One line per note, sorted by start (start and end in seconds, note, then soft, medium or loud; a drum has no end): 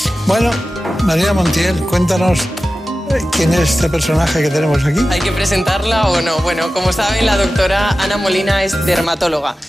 0.05 0.34 G#2 loud
0.05 3.53 G#3 medium
0.05 0.18 G#3 medium
0.05 3.54 G4 medium
0.05 0.18 G4 medium
0.05 0.18 C5 medium
0.05 9.04 D#5 medium
0.05 0.54 D#6 medium
0.05 kick loud
0.05 closed hi-hat medium
0.05 crash loud
0.17 muted clean electric guitar stroke soft
0.29 0.53 G#3 medium
0.29 0.38 A#3 medium
0.29 0.53 G4 medium
0.29 0.53 C5 medium
0.29 closed hi-hat medium
0.41 0.60 G#2 loud
0.41 0.50 C4 medium
0.41 kick medium
0.52 1.01 F6 medium
0.52 snare loud
0.52 clap loud
0.52 closed hi-hat loud
0.64 0.73 D#4 medium
0.76 1.00 G#3 medium
0.76 1.00 G4 medium
0.76 1.00 C5 medium
0.76 muted clean electric guitar stroke soft
0.76 closed hi-hat medium
0.88 0.97 F4 medium
0.99 1.08 C4 medium
0.99 1.24 D#6 medium
0.99 kick medium
0.99 closed hi-hat medium
1.23 1.42 D#2 loud
1.23 1.41 G#3 medium
1.23 1.41 G4 medium
1.23 1.41 D5 medium
1.23 1.95 D6 medium
1.23 muted clean electric guitar stroke soft
1.23 closed hi-hat medium
1.35 1.43 D#4 medium
1.46 1.84 D#2 loud
1.46 1.55 F4 medium
1.46 snare medium
1.46 clap loud
1.46 closed hi-hat loud
1.58 1.76 G#3 medium
1.58 1.76 G4 medium
1.58 1.76 C5 medium
1.70 muted clean electric guitar stroke soft
1.70 closed hi-hat medium
1.81 1.90 G4 medium
1.93 2.21 G#2 loud
1.93 2.05 G#3 medium
1.93 2.05 G4 medium
1.93 2.05 C5 medium
1.93 2.66 C6 medium
1.93 kick loud
1.93 closed hi-hat medium
2.05 muted clean electric guitar stroke soft
2.16 2.40 G#3 medium
2.16 2.26 A#3 medium
2.16 2.41 G4 medium
2.16 2.41 C5 medium
2.16 closed hi-hat medium
2.28 2.47 G#2 loud
2.28 2.37 C4 medium
2.28 kick medium
2.40 snare loud
2.40 clap loud
2.40 closed hi-hat loud
2.52 2.61 D#4 medium
2.63 2.87 G#3 medium
2.63 2.88 G4 medium
2.63 2.88 C5 medium
2.63 2.88 A#5 medium
2.63 muted clean electric guitar stroke soft
2.63 kick medium
2.63 closed hi-hat medium
2.75 2.84 F4 medium
2.87 2.96 C4 medium
2.87 3.59 C6 medium
2.87 closed hi-hat medium
3.10 3.29 D#2 loud
3.10 3.28 G#3 medium
3.10 3.28 G4 medium
3.10 3.28 C5 medium
3.10 muted clean electric guitar stroke soft
3.10 kick loud
3.10 closed hi-hat medium
3.22 3.31 D#4 medium
3.34 3.53 D#2 loud
3.34 snare medium
3.34 clap loud
3.34 closed hi-hat medium
3.45 3.57 G#3 medium
3.45 3.54 C4 medium
3.45 3.57 G4 medium
3.45 3.57 C5 medium
3.57 4.04 C#2 loud
3.57 3.95 C3 medium
3.57 3.95 F4 medium
3.57 7.52 C#5 medium
3.57 3.95 C#5 medium
3.57 7.52 F5 medium
3.57 3.68 C#6 medium
3.57 muted clean electric guitar stroke soft
3.57 closed hi-hat medium
3.69 3.78 A#3 medium
3.81 4.29 F6 loud
3.81 kick loud
3.81 closed hi-hat medium
3.92 muted clean electric guitar stroke soft
4.04 4.13 A#3 medium
4.04 4.28 C4 medium
4.04 4.28 F4 medium
4.04 4.28 C#5 medium
4.04 closed hi-hat medium
4.16 4.34 C#2 loud
4.16 4.25 C4 medium
4.16 kick medium
4.27 4.76 G6 loud
4.27 snare loud
4.27 clap loud
4.27 closed hi-hat loud
4.39 4.48 D#4 medium
4.51 4.75 C4 medium
4.51 4.75 F4 medium
4.51 4.75 C#5 medium
4.51 muted clean electric guitar stroke soft
4.51 closed hi-hat medium
4.63 4.72 F4 medium
4.74 4.83 C#4 medium
4.74 4.96 F6 loud
4.74 kick medium
4.74 closed hi-hat medium
4.98 5.17 G#1 loud
4.98 5.16 C4 medium
4.98 5.16 F4 medium
4.98 5.16 G#4 medium
4.98 5.60 D#6 loud
4.98 muted clean electric guitar stroke soft
4.98 closed hi-hat medium
5.10 5.19 D#4 medium
5.21 5.59 G#1 loud
5.21 5.30 F4 medium
5.21 snare medium
5.21 clap loud
5.21 closed hi-hat medium
5.33 5.51 C4 medium
5.33 5.51 F4 medium
5.33 5.51 C#5 medium
5.45 muted clean electric guitar stroke soft
5.45 closed hi-hat medium
5.56 5.65 G4 medium
5.61 5.68 D#6 medium
5.68 5.96 C#2 loud
5.68 5.80 C4 medium
5.68 5.80 F4 medium
5.68 5.80 D#5 medium
5.68 6.41 C#6 loud
5.68 kick loud
5.68 closed hi-hat medium
5.80 muted clean electric guitar stroke soft
5.91 6.00 A#3 medium
5.91 6.15 C4 medium
5.91 6.16 F4 medium
5.91 6.16 C#5 medium
5.91 closed hi-hat medium
6.03 6.22 C#2 loud
6.03 6.12 C4 medium
6.03 kick medium
6.15 snare medium
6.15 clap loud
6.15 closed hi-hat loud
6.27 6.36 C#4 medium
6.38 6.62 C4 medium
6.38 6.62 F4 medium
6.38 6.63 C#5 medium
6.38 6.63 C6 medium
6.38 muted clean electric guitar stroke soft
6.38 kick medium
6.38 closed hi-hat medium
6.50 6.59 D#4 medium
6.62 6.71 C4 medium
6.62 7.28 C#6 loud
6.62 closed hi-hat medium
6.85 7.04 G#1 loud
6.85 7.03 C4 medium
6.85 7.03 F4 medium
6.85 7.03 C#5 medium
6.85 muted clean electric guitar stroke soft
6.85 kick loud
6.85 closed hi-hat medium
6.97 7.06 C#4 medium
7.09 7.46 A1 loud
7.09 snare medium
7.09 closed hi-hat loud
7.20 7.38 C4 medium
7.20 7.29 C4 medium
7.20 7.39 F4 medium
7.20 7.39 C#5 medium
7.20 snare medium
7.32 7.43 F6 loud
7.32 muted clean electric guitar stroke soft
7.32 snare loud
7.32 open hi-hat medium
7.44 7.53 A#3 medium
7.44 snare loud
7.55 7.84 G#1 loud
7.55 7.68 G#3 medium
7.55 9.04 G#3 medium
7.55 9.04 G4 medium
7.55 7.68 G4 medium
7.55 7.68 C5 medium
7.55 8.04 G6 loud
7.55 kick loud
7.55 closed hi-hat medium
7.67 muted clean electric guitar stroke soft
7.79 8.03 G#3 medium
7.79 7.88 A#3 medium
7.79 8.03 G4 medium
7.79 8.03 C5 medium
7.79 closed hi-hat medium
7.91 8.10 G#1 loud
7.91 8.00 C4 medium
7.91 kick medium
8.02 8.51 G#6 loud
8.02 snare loud
8.02 clap loud
8.02 closed hi-hat loud
8.14 8.23 D#4 medium
8.26 8.50 G#3 medium
8.26 8.50 G4 medium
8.26 8.50 C5 medium
8.26 muted clean electric guitar stroke soft
8.26 closed hi-hat medium
8.38 8.47 F4 medium
8.49 8.58 C4 medium
8.49 8.60 G6 loud
8.49 kick medium
8.49 closed hi-hat medium
8.73 8.92 D#2 loud
8.73 8.91 G#3 medium
8.73 8.91 G4 medium
8.73 8.91 C5 medium
8.73 9.04 F6 loud
8.73 muted clean electric guitar stroke soft
8.73 closed hi-hat medium
8.85 8.93 D#4 medium
8.96 9.04 D#2 loud
8.96 9.04 F4 medium
8.96 snare medium
8.96 clap loud
8.96 closed hi-hat medium